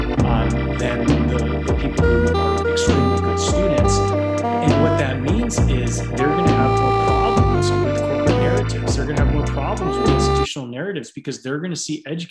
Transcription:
0.00 0.17 B1 medium
0.00 0.15 B3 medium
0.00 0.15 D4 medium
0.00 0.15 F4 medium
0.00 0.15 A4 medium
0.17 1.06 C2 medium
0.17 0.36 C3 medium
0.17 0.37 E3 medium
0.17 3.74 G3 medium
0.17 3.74 A#3 medium
0.17 0.37 A#3 medium
0.17 3.74 D4 medium
0.17 0.37 D4 medium
0.17 3.74 E4 medium
0.17 kick loud
0.17 closed hi-hat medium
0.50 closed hi-hat medium
0.79 closed hi-hat medium
1.07 1.96 D2 medium
1.07 1.27 C3 medium
1.07 1.27 E3 medium
1.07 1.26 A#3 medium
1.07 1.26 D4 medium
1.07 snare medium
1.07 closed hi-hat medium
1.39 closed hi-hat medium
1.68 kick medium
1.68 closed hi-hat medium
1.97 2.86 E2 medium
1.97 kick medium
1.97 closed hi-hat medium
2.02 2.29 A#4 medium
2.27 closed hi-hat medium
2.34 2.60 G4 medium
2.58 closed hi-hat medium
2.64 2.94 A#4 medium
2.87 3.75 F2 medium
2.87 3.07 C3 medium
2.87 3.06 E3 medium
2.87 3.06 A#3 medium
2.87 3.06 D4 medium
2.87 snare medium
2.87 closed hi-hat medium
2.93 3.20 G4 medium
3.17 closed hi-hat medium
3.22 3.49 G4 medium
3.48 kick medium
3.48 closed hi-hat medium
3.52 3.79 D4 medium
3.78 4.65 G2 medium
3.78 7.34 E3 medium
3.78 7.34 G3 medium
3.78 7.34 A#3 medium
3.78 7.34 D4 medium
3.78 kick loud
3.78 closed hi-hat medium
3.84 4.15 G4 medium
4.08 closed hi-hat medium
4.14 4.40 D4 medium
4.38 closed hi-hat medium
4.43 4.72 A#3 medium
4.67 5.55 G1 medium
4.67 4.86 C3 medium
4.67 4.86 E3 medium
4.67 4.86 A#3 medium
4.67 4.85 D4 medium
4.67 snare loud
4.67 closed hi-hat medium
4.71 4.98 E4 medium
4.99 closed hi-hat medium
5.28 kick medium
5.28 closed hi-hat soft
5.57 6.45 A#1 medium
5.57 kick loud
5.57 closed hi-hat medium
5.87 closed hi-hat medium
6.18 7.56 G4 loud
6.18 closed hi-hat medium
6.45 7.34 A1 medium
6.45 6.65 C3 medium
6.45 6.65 E3 medium
6.45 6.65 A#3 medium
6.45 6.64 D4 medium
6.45 snare medium
6.45 closed hi-hat medium
6.77 closed hi-hat medium
7.08 kick medium
7.08 closed hi-hat medium
7.36 8.25 G1 medium
7.36 7.55 G3 medium
7.36 10.46 A3 medium
7.36 7.55 B3 medium
7.36 10.46 B3 medium
7.36 10.46 D4 medium
7.36 7.55 F4 medium
7.36 10.46 F4 medium
7.36 7.56 A4 medium
7.36 kick loud
7.36 closed hi-hat medium
7.54 7.86 F4 medium
7.67 closed hi-hat medium
7.84 8.31 D4 medium
7.98 closed hi-hat medium
8.26 9.14 A1 medium
8.26 8.46 G3 soft
8.26 8.46 B3 medium
8.26 8.58 B3 medium
8.26 8.45 F4 medium
8.26 8.45 A4 medium
8.26 snare loud
8.26 closed hi-hat medium
8.57 closed hi-hat medium
8.88 kick medium
8.88 snare soft
8.88 closed hi-hat medium
9.17 10.04 B1 medium
9.17 kick loud
9.17 closed hi-hat medium
9.47 closed hi-hat medium
9.77 closed hi-hat medium
9.82 10.46 G4 loud
10.04 10.46 C#2 loud
10.04 10.24 G3 medium
10.04 10.24 B3 medium
10.04 10.24 F4 medium
10.04 10.23 A4 medium
10.04 snare loud
10.04 closed hi-hat medium
10.37 closed hi-hat medium

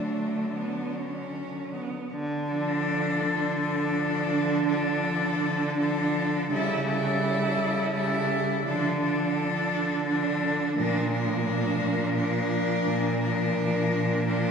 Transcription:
0.00 1.87 D3 medium
0.00 1.88 F#3 soft
0.00 0.57 A3 medium
0.00 1.73 D4 medium
0.56 0.97 B3 medium
0.95 1.75 C#4 medium
1.74 2.12 B3 medium
2.13 3.11 D3 loud
2.51 3.58 F3 medium
2.51 3.58 D4 medium
2.51 3.58 A4 medium
3.24 4.18 D3 medium
3.60 4.64 F3 medium
3.60 4.66 D4 medium
3.60 4.65 A4 medium
4.31 5.27 D3 medium
4.66 5.75 F3 medium
4.66 5.76 D4 medium
4.66 5.76 A4 medium
5.41 6.37 D3 medium
5.78 6.48 F3 medium
5.78 6.49 D4 medium
5.78 6.49 A4 medium
6.50 7.45 C#3 loud
6.50 6.85 G3 medium
6.50 6.86 E4 medium
6.50 6.85 A4 medium
6.85 7.92 G3 medium
6.85 7.92 E4 medium
6.85 7.92 A4 medium
7.58 8.53 C#3 medium
7.94 8.65 G3 medium
7.94 8.64 E4 medium
7.94 8.64 A4 medium
8.65 9.60 D3 medium
8.65 9.01 F3 medium
8.65 9.00 D4 medium
8.65 9.00 A4 medium
9.01 10.06 F3 medium
9.01 10.06 D4 medium
9.01 10.05 A4 medium
9.73 10.65 D3 medium
10.08 10.76 F3 medium
10.08 10.76 D4 medium
10.08 10.76 A4 medium
10.77 11.69 A#2 loud
10.77 11.10 F3 medium
10.77 11.12 D4 medium
10.77 11.11 A#4 medium
11.11 12.13 F3 medium
11.11 12.15 D4 medium
11.11 12.14 A#4 medium
11.80 12.74 A#2 medium
12.16 13.20 F3 medium
12.16 13.20 D4 medium
12.16 13.21 A#4 medium
12.87 13.80 A#2 medium
13.21 14.25 F3 medium
13.21 14.27 D4 medium
13.21 14.26 A#4 medium
13.92 14.51 A#2 medium
14.27 14.51 F3 medium
14.27 14.51 D4 medium
14.27 14.51 A#4 medium

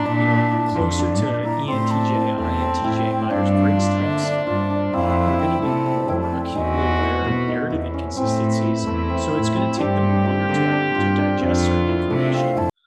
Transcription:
0.00 1.40 D4 medium
0.00 0.52 E4 medium
0.05 0.64 A#2 loud
0.05 0.98 D4 medium
0.05 1.22 A5 medium
0.52 0.81 E4 medium
0.75 1.23 F2 medium
0.75 1.51 F4 medium
0.98 1.21 D4 medium
1.22 1.61 A#2 medium
1.22 3.30 D4 medium
1.44 2.14 E4 medium
1.44 1.66 A#5 medium
1.68 2.27 A2 medium
1.68 2.60 C4 medium
1.68 3.33 C4 medium
1.68 1.92 C6 medium
1.91 2.37 A5 medium
2.14 2.84 E4 medium
2.38 2.77 E2 medium
2.38 4.06 A3 medium
2.38 2.86 A5 medium
2.60 3.07 C4 medium
2.84 3.23 A2 medium
2.84 3.83 E4 medium
2.84 3.32 G5 medium
3.07 4.93 C4 medium
3.30 3.89 G2 loud
3.30 4.23 D4 medium
3.30 4.96 D4 medium
3.30 3.53 F5 medium
3.54 3.97 F5 medium
3.77 4.46 F4 medium
4.00 4.40 D3 medium
4.00 5.68 A#3 medium
4.00 4.43 E5 medium
4.23 4.70 D4 medium
4.46 4.85 G2 medium
4.46 5.46 F4 medium
4.46 4.79 D5 medium
4.70 6.61 D4 medium
4.93 5.51 F2 loud
4.93 5.85 C4 medium
4.93 6.29 E4 medium
4.93 5.41 F5 medium
5.40 6.09 E4 medium
5.40 5.62 G5 medium
5.62 6.02 C3 medium
5.62 8.86 A3 medium
5.62 6.10 A5 medium
5.86 6.32 C4 medium
6.08 6.48 F2 medium
6.08 6.61 E4 medium
6.08 6.19 G5 medium
6.20 6.42 A5 medium
6.32 7.30 C4 medium
6.44 6.57 G5 medium
6.55 7.14 E2 loud
6.55 7.07 D#4 medium
6.55 7.90 F#4 medium
6.55 7.25 G#5 medium
7.01 7.54 E4 medium
7.24 7.64 B2 medium
7.24 8.23 B3 medium
7.48 7.76 D#4 medium
7.70 8.10 E2 medium
7.70 8.63 E4 medium
7.94 8.23 C#4 medium
8.17 8.76 A2 medium
8.17 9.09 C4 medium
8.17 9.80 E4 medium
8.63 9.32 E4 medium
8.86 9.26 E2 medium
8.86 10.55 A3 medium
9.10 9.56 C4 medium
9.33 9.72 A2 medium
9.33 10.31 E4 medium
9.56 11.40 C4 medium
9.79 10.38 G2 loud
9.79 10.71 D4 medium
9.79 11.40 G4 loud
10.25 10.94 F4 medium
10.49 10.88 D3 medium
10.49 12.16 A#3 medium
10.72 11.18 D4 medium
10.95 11.34 G2 medium
10.95 11.93 F4 medium
11.18 12.70 D4 medium
11.41 11.99 F2 loud
11.41 12.33 C4 medium
11.41 12.70 F4 medium
11.87 12.56 E4 medium
12.10 12.50 C3 medium
12.10 12.70 A3 medium
12.10 12.33 E5 medium
12.34 12.70 C4 medium
12.34 12.59 F5 medium
12.56 12.70 F2 medium
12.56 12.70 E4 medium
12.56 12.70 A5 medium

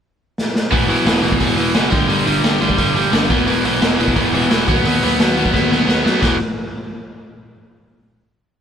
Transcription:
0.38 snare medium
0.56 snare medium
0.71 0.86 E1 medium
0.71 0.88 E2 medium
0.71 0.88 B2 medium
0.71 0.87 E3 loud
0.71 kick loud
0.71 open hi-hat medium
0.88 1.03 B1 medium
0.88 1.05 E2 medium
0.88 1.05 B2 medium
0.88 1.06 E3 medium
0.88 open hi-hat medium
1.06 1.20 E1 medium
1.06 1.23 E2 medium
1.06 1.22 B2 medium
1.06 1.22 E3 loud
1.06 snare loud
1.06 open hi-hat medium
1.23 1.37 E1 medium
1.23 1.39 E2 medium
1.23 1.40 B2 medium
1.23 1.40 E3 medium
1.23 open hi-hat medium
1.32 kick medium
1.41 1.55 E1 medium
1.41 1.57 E2 medium
1.41 1.57 B2 medium
1.41 1.56 E3 loud
1.41 kick loud
1.41 open hi-hat medium
1.57 1.72 E1 medium
1.57 1.74 E2 medium
1.57 1.74 B2 medium
1.57 1.75 E3 medium
1.57 open hi-hat medium
1.74 1.90 F#1 medium
1.74 1.91 E2 medium
1.74 1.91 B2 medium
1.74 1.92 E3 medium
1.74 snare loud
1.74 open hi-hat medium
1.91 2.06 G1 medium
1.91 2.08 G2 medium
1.91 2.08 D3 medium
1.91 2.07 G3 loud
1.91 kick loud
1.91 open hi-hat medium
2.08 2.24 G1 medium
2.08 2.25 G2 medium
2.08 2.25 D3 medium
2.08 2.26 G3 medium
2.08 open hi-hat medium
2.26 2.41 G1 medium
2.26 2.44 G2 medium
2.26 2.43 D3 medium
2.26 2.42 G3 medium
2.26 open hi-hat medium
2.44 2.58 G1 medium
2.44 2.60 G2 medium
2.44 2.60 D3 medium
2.44 2.60 G3 loud
2.44 snare loud
2.44 open hi-hat medium
2.61 2.75 G1 medium
2.61 2.78 G2 medium
2.61 2.78 D3 medium
2.61 2.77 G3 medium
2.61 open hi-hat medium
2.70 kick medium
2.78 3.07 G1 medium
2.78 2.93 G2 medium
2.78 2.94 D3 medium
2.78 2.94 G3 loud
2.78 kick medium
2.78 open hi-hat medium
2.94 3.12 G2 medium
2.94 3.12 D3 medium
2.94 3.11 G3 medium
2.94 open hi-hat soft
3.12 3.30 G1 medium
3.12 3.29 G2 medium
3.12 3.29 D3 medium
3.12 3.29 G3 medium
3.12 snare loud
3.12 open hi-hat medium
3.29 3.44 E1 medium
3.29 3.47 E2 medium
3.29 3.46 B2 loud
3.29 3.46 E3 loud
3.29 kick loud
3.29 open hi-hat medium
3.47 3.62 E1 medium
3.47 3.63 E2 medium
3.47 3.64 B2 medium
3.47 3.64 E3 loud
3.47 open hi-hat medium
3.64 3.79 B1 medium
3.64 3.81 E2 medium
3.64 3.80 B2 medium
3.64 3.80 E3 loud
3.64 open hi-hat medium
3.81 3.96 E1 medium
3.81 3.98 E2 medium
3.81 3.98 B2 medium
3.81 3.99 E3 loud
3.81 snare loud
3.81 open hi-hat medium
3.99 4.13 E1 medium
3.99 4.16 E2 medium
3.99 4.15 B2 medium
3.99 4.15 E3 medium
3.99 open hi-hat medium
4.08 kick medium
4.16 4.31 E1 medium
4.16 4.33 E2 medium
4.16 4.33 B2 medium
4.16 4.34 E3 medium
4.16 kick medium
4.16 open hi-hat medium
4.34 4.48 E1 medium
4.34 4.50 E2 medium
4.34 4.50 B2 medium
4.34 4.49 E3 medium
4.34 open hi-hat medium
4.50 4.65 E1 medium
4.50 4.67 E2 medium
4.50 4.67 B2 medium
4.50 4.67 E3 medium
4.50 snare loud
4.50 open hi-hat medium
4.68 4.82 D#2 medium
4.68 4.85 B2 medium
4.68 4.85 F#3 medium
4.68 4.84 B3 loud
4.68 kick loud
4.68 open hi-hat medium
4.85 4.99 D#2 medium
4.85 5.01 B2 medium
4.85 5.02 F#3 medium
4.85 5.03 B3 loud
4.85 open hi-hat medium
5.02 5.16 D#2 medium
5.02 5.20 B2 medium
5.02 5.19 F#3 medium
5.02 5.19 B3 medium
5.02 open hi-hat medium
5.19 5.33 D#2 medium
5.19 5.35 B2 medium
5.19 5.36 F#3 medium
5.19 5.36 B3 medium
5.19 snare loud
5.19 open hi-hat medium
5.36 5.50 D#2 medium
5.36 5.53 B2 medium
5.36 5.53 F#3 medium
5.36 5.52 B3 medium
5.36 open hi-hat medium
5.46 kick medium
5.53 5.82 D#2 medium
5.53 5.69 B2 medium
5.53 5.70 F#3 medium
5.53 5.70 B3 loud
5.53 kick medium
5.53 snare medium
5.70 5.87 B2 medium
5.70 5.86 F#3 medium
5.70 5.86 B3 medium
5.70 snare medium
5.87 6.02 D#2 medium
5.87 6.03 B2 medium
5.87 6.04 F#3 medium
5.87 6.04 B3 medium
5.87 snare medium
6.05 6.20 F#2 medium
6.05 6.20 B2 medium
6.05 6.21 F#3 medium
6.05 6.21 B3 medium
6.05 snare medium
6.21 6.38 E1 medium
6.21 6.35 E2 medium
6.21 6.36 B2 loud
6.21 6.36 E3 medium
6.21 kick loud
6.21 snare loud
6.21 crash medium

